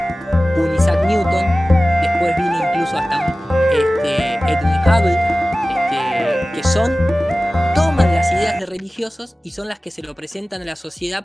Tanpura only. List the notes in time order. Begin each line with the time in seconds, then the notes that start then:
Already playing: C2 G2 C3
0.15 C2
0.71 G2
1.26 C3
1.80 C3
2.35 C2
2.90 G2
3.44 C3
4.01 C3
4.54 C2
5.09 G2
5.62 C3
6.17 C3
6.71 C2
7.26 G2
7.79 C3
8.33 C3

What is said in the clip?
un Isaac Newton, después vino incluso hasta un este, Edwin Hubble, este, que son, toman las ideas de religiosos y son las que se lo presentan a la sociedad